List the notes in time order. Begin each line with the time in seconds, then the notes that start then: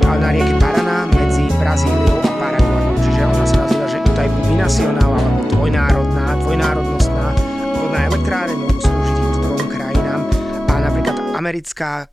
0.01 D2 F#3 A3 C#4 D4 E4 F#4 C#5 F#5 C#6, kick, closed hi-hat
0.24 closed hi-hat
0.39 C#4 F#4 A4, closed hi-hat
0.60 G#4, kick, closed hi-hat
0.74 muted clean electric guitar stroke, snare, closed hi-hat
0.97 muted clean electric guitar stroke, closed hi-hat
1.11 C#2 A3 C#4 D4 E4 F#4 A4, kick, closed hi-hat
1.34 muted clean electric guitar stroke, closed hi-hat
1.49 E2 C#3 E3 G#3 C#4 G#4 B5 E6, muted clean electric guitar stroke, closed hi-hat
1.71 muted clean electric guitar stroke, closed hi-hat
1.85 E3 G#3 B3 C#4 E4 F#4 B4, closed hi-hat
2.06 C#4 E4 G#4, kick, snare, closed hi-hat
2.22 C#4 D#4 E4 G#4, snare, closed hi-hat
2.44 muted clean electric guitar stroke, closed hi-hat
2.58 B1 B2 A3 B3 C#4 E4 F#4 B4 E5 A5, kick, snare, open hi-hat
2.81 muted clean electric guitar stroke, closed hi-hat
2.90 F#4
2.97 B1 E4, closed hi-hat
3.17 closed hi-hat
3.33 B3 E4 A4, closed hi-hat
3.53 kick, closed hi-hat
3.68 muted clean electric guitar stroke, snare, closed hi-hat
3.91 muted clean electric guitar stroke, closed hi-hat
4.05 A1 C#3 A3 B3 C#4 E4 G#4 C#5 G#5, kick, crash
4.28 muted clean electric guitar stroke, closed hi-hat
4.43 G#1, muted clean electric guitar stroke, closed hi-hat
4.64 B1, muted clean electric guitar stroke, closed hi-hat
4.78 A3 B3 C#4 E4 G#4 A4, closed hi-hat
5.00 A1 C#4 E4 G#4, kick, closed hi-hat
5.14 B1 D#3 A3 B3 C#4 D#4 F#4 A4 B4 F#5, snare
5.38 muted clean electric guitar stroke
5.52 A1 B3 D#4 B4, mid tom
5.73 C#2, muted clean electric guitar stroke, floor tom
5.88 C#2 G#3 B3 C#4 D#4 E4 G#4 C#5 C#6, kick, closed hi-hat
6.11 closed hi-hat
6.26 B3 E4 F#4 G#4, closed hi-hat
6.47 G#3 B3 C#4 D#4 E4, closed hi-hat
6.62 muted clean electric guitar stroke, cross-stick, closed hi-hat
6.84 muted clean electric guitar stroke, closed hi-hat
6.99 B1 G#3 B3 C#4 D#4 E4 G#4, kick, closed hi-hat
7.21 C#4, muted clean electric guitar stroke, closed hi-hat
7.37 muted clean electric guitar stroke, kick, closed hi-hat
7.58 muted clean electric guitar stroke, closed hi-hat
7.74 G#3 B3 C#4 D#4 E4 F#4 B4, muted fingered electric bass stroke, closed hi-hat
7.94 D#2 B3 E4 G#4, cross-stick, closed hi-hat
8.09 B3 E4 G#4, cross-stick, closed hi-hat
8.31 muted clean electric guitar stroke, closed hi-hat
8.47 B3 E4 B4, cross-stick, closed hi-hat
8.68 muted clean electric guitar stroke, kick, closed hi-hat
8.84 C#2 G#3 B3 C#4 D#4 E4 G#4, kick, closed hi-hat
9.07 closed hi-hat
9.21 B3 E4 G#4, closed hi-hat
9.42 G#3 B3 C#4 D#4 E4, closed hi-hat
9.57 muted clean electric guitar stroke, cross-stick, closed hi-hat
9.79 muted clean electric guitar stroke, closed hi-hat
9.94 G#3 B3 C#4 E4 F#4 G#4 D#5, kick, closed hi-hat
10.17 muted clean electric guitar stroke, closed hi-hat
10.32 E4, muted clean electric guitar stroke, kick, closed hi-hat
10.53 muted clean electric guitar stroke, closed hi-hat
10.68 B1 G#3 B3 C#4 E4 F#4 B4 D#5, kick, closed hi-hat
10.89 B3 E4 G#4, closed hi-hat
11.05 B3 E4 G#4, cross-stick, closed hi-hat
11.26 C#4 C#5, muted clean electric guitar stroke, closed hi-hat
11.34 D#4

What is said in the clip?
na rieke Paraná medzi Brazíliou a Paraguajom. Čiže ona sa nazýva, že Itaipu binacionál alebo dvojnárodná, dvojnárodnostná vodná elektráreň, lebo slúži týmto dvom krajinám. A napríklad americká